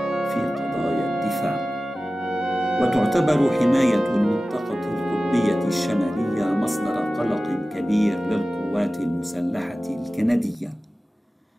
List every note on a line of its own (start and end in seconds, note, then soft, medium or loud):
0.00 1.92 C#2 medium
0.00 0.54 F3 medium
0.00 0.54 C#4 medium
0.00 0.58 C#5 loud
0.00 0.10 D#5 medium
0.11 0.58 F5 medium
0.55 1.65 F3 medium
0.55 1.26 C#4 medium
0.55 1.98 C#5 medium
0.55 1.94 F5 loud
1.25 1.70 C4 medium
1.94 4.39 F#2 medium
1.94 4.67 F3 medium
1.94 4.67 A#3 medium
1.94 2.43 A#4 medium
1.94 3.32 F#5 loud
2.41 2.89 C5 medium
2.87 3.19 C#5 medium
3.31 4.25 C5 loud
3.31 4.41 D#5 medium
4.24 4.51 A#4 medium
4.49 4.73 F#4 medium
4.71 6.17 F2 medium
4.71 6.17 F3 medium
4.71 6.18 C#4 medium
4.71 5.65 G#4 loud
4.71 6.17 C#5 medium
5.65 6.18 F4 medium
6.15 7.70 D#2 medium
6.15 7.69 F#3 medium
6.15 7.71 C4 medium
6.15 7.21 F#4 medium
6.15 7.73 F#5 medium
7.19 7.56 G#4 medium
7.70 10.50 F2 medium
7.70 8.96 F3 medium
7.70 8.97 C4 medium
7.70 9.27 A#4 medium
7.70 10.10 F5 medium
9.30 10.50 A3 medium
9.30 10.51 C4 medium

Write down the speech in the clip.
في قضايا الدفاع وتعتبر حماية المنطقة القطبية الشمالية مصدر قلق كبير للقوات المسلحة الكندية.